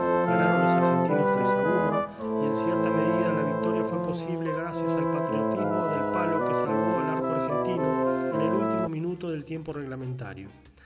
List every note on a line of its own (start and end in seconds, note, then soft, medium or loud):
0.00 0.26 F2 medium
0.00 1.07 F3 medium
0.00 0.53 A4 medium
0.00 0.25 C5 medium
0.26 0.53 A2 medium
0.26 0.80 F5 medium
0.54 1.08 C3 medium
0.54 1.08 A4 medium
0.81 0.94 C5 medium
1.08 1.22 D3 medium
1.08 1.63 G3 medium
1.08 1.36 B4 medium
1.08 1.64 B4 medium
1.36 1.49 B2 medium
1.36 1.91 B4 medium
1.64 2.00 E2 medium
1.64 2.00 G#3 medium
1.64 2.00 G#4 medium
1.92 2.04 D5 medium
2.20 4.13 A2 medium
2.20 2.73 A3 medium
2.20 4.13 E4 medium
2.20 4.13 C5 medium
2.76 3.06 E3 medium
3.05 3.33 F3 medium
3.33 3.61 E3 medium
3.61 3.89 A3 medium
3.90 4.19 F3 medium
4.17 4.45 E3 medium
4.45 5.53 E4 medium
4.45 4.58 C5 medium
4.74 5.25 E3 medium
4.74 5.55 C5 medium
5.29 5.56 A2 medium
5.56 5.84 G#2 medium
5.56 6.65 B4 medium
5.56 5.66 E5 medium
5.64 5.72 F5 medium
5.71 6.11 E5 medium
5.84 6.41 G#2 medium
6.12 6.39 E5 medium
6.40 6.66 B2 medium
6.40 6.66 D5 medium
6.67 6.94 A2 medium
6.67 7.21 A4 medium
6.67 7.21 C5 medium
6.95 7.49 C3 medium
7.22 7.76 E4 medium
7.22 7.49 E5 medium
7.50 7.77 B2 medium
7.50 7.62 D5 medium
7.77 8.32 C3 medium
7.77 8.05 A4 medium
7.77 8.32 C5 medium
8.05 8.35 F4 medium
8.33 8.87 A2 medium
8.33 8.87 E4 medium
8.33 8.59 C5 medium
8.60 8.87 E5 medium